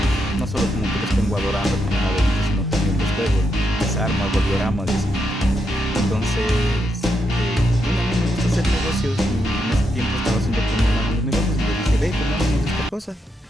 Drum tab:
CC |----------------|----------------|----------------|----------------|
HH |o---o---o---o---|o---o---o---o---|o---o---o---o---|o---o---o-------|
SD |----o-------o---|----o-------o---|----o----o--o---|----o----o--oooo|
BD |o-------o-------|o-------o-------|o-------o-------|o-------o-------|

CC |x---------------|----------------|
HH |o---o---o---o---|o---o---o---o---|
SD |----o-------o--o|----o----o--o---|
BD |o-------o-------|o-------o-------|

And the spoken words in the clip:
No solo como que los tengo adorando con una velita, sino también los juego, desarmo, hago dioramas y así. Entonces, eh, bueno, a mí me gusta hacer negocios y en este tiempo estaba haciendo con mi hermano los negocios y le dije, ve, pongámonos esta cosa.